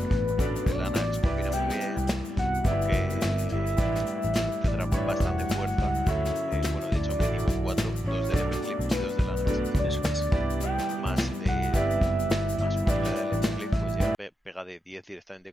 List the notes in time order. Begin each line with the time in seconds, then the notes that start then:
Already playing: B2 F#3 A3 D4 F#4 A4 B4 D5
0.11 A1, kick, closed hi-hat
0.28 shaker
0.37 B2 F#3 A3 C#4 D4 F#4 A4 D5, kick, closed hi-hat, shaker
0.44 D4
0.56 shaker
0.66 B1 D5, kick, closed hi-hat, shaker
0.85 shaker
0.95 A1, snare, closed hi-hat, shaker
1.14 shaker
1.22 C2 G3 B3 E4 G4 B4 D5, kick, open hi-hat
1.42 shaker
1.50 C3 G3 B3 G5, closed hi-hat, shaker
1.56 E4
1.70 snare, shaker
1.81 closed hi-hat, shaker
1.97 C2, shaker
2.07 snare, closed hi-hat, shaker
2.25 shaker
2.37 C2 F#5, kick, closed hi-hat
2.55 shaker
2.63 G1 C3 G3 B3 E4 G4 B4 D5, kick, closed hi-hat, shaker
2.68 E4 E5
2.82 shaker
2.92 F#1, kick, closed hi-hat, shaker
3.10 shaker
3.21 G1, snare, closed hi-hat, shaker
3.38 shaker
3.49 G1 B3 E4 E5, closed hi-hat
3.53 G3
3.67 shaker
3.76 A1 A2 G3 E4 G4 B4 D5, kick, closed hi-hat, shaker
3.81 D4 E4 E5
3.95 snare, shaker
4.06 closed hi-hat, shaker
4.23 A1, shaker
4.33 snare, closed hi-hat, shaker
4.52 shaker
4.64 A1 D5, kick, closed hi-hat
4.80 shaker
4.91 A2 G3 D4 E4 G4 B4 C#5, kick, closed hi-hat, shaker
4.97 D5
5.09 shaker
5.20 E1, kick, closed hi-hat, shaker
5.25 F#5
5.39 shaker
5.49 G1, snare, closed hi-hat, shaker
5.67 shaker
5.77 C#2 G3 D4 E4, kick, open hi-hat
5.95 shaker
6.04 D2 D3 F#3 C#4 E4 F#4 A4, kick, closed hi-hat, shaker
6.09 E4 C#5 E5
6.25 snare, shaker
6.35 closed hi-hat, shaker
6.52 D2, shaker
6.62 snare, closed hi-hat, shaker
6.81 shaker
6.92 D2 D5, kick, closed hi-hat
7.10 shaker
7.19 A1 D3 F#3 E4 F#4 A4 D5, kick, closed hi-hat, shaker
7.39 shaker
7.48 B1, kick, closed hi-hat, shaker
7.68 shaker
7.77 A1, snare, closed hi-hat, shaker
7.96 shaker
8.04 A1 F#3 C#4 E4 C#5, open hi-hat
8.25 shaker
8.31 B1 B2 F#3 A3 D4 F#4 A4 D5, kick, closed hi-hat
8.36 D4 D5, shaker
8.52 snare, shaker
8.62 closed hi-hat, shaker
8.79 B1, shaker
8.89 B4, snare, closed hi-hat, shaker
9.09 shaker
9.19 B1, kick, closed hi-hat
9.37 shaker
9.45 B2 F#3 A3 D4 F#4 A4 D5, kick, closed hi-hat, shaker
9.65 shaker
9.75 C#2, kick, closed hi-hat, shaker
9.79 D5
9.93 shaker
10.03 D2, snare, closed hi-hat, shaker
10.22 shaker
10.31 C2 G3 B3 E4 G4 B4 D5, kick, closed hi-hat
10.50 shaker
10.58 C3 G3, closed hi-hat, shaker
10.63 B3 E4 G5
10.78 snare, shaker
10.89 closed hi-hat, shaker
11.06 C2, shaker
11.16 snare, closed hi-hat, shaker
11.34 shaker
11.46 C2 F#5, kick, closed hi-hat
11.63 shaker
11.72 G1 C3 G3 B3 E4 G4 B4 D5, kick, closed hi-hat, shaker
11.77 E5
11.91 shaker
12.01 F#1, kick, closed hi-hat, shaker
12.20 shaker
12.30 G1, snare, closed hi-hat, shaker
12.49 shaker
12.57 G1 G3 B3 E4 E5, closed hi-hat
12.77 shaker
12.84 A1 A2 G3 D4 E4 G4 B4, kick, closed hi-hat
12.89 E4 D5, shaker
13.05 snare, shaker
13.15 closed hi-hat, shaker
13.32 A1, shaker
13.42 snare, closed hi-hat, shaker
13.60 shaker
13.72 A1 E5, kick, closed hi-hat
13.89 shaker
13.99 A2 G3 D4 E4 G4 B4 D5 E5, kick, closed hi-hat, shaker
14.03 E4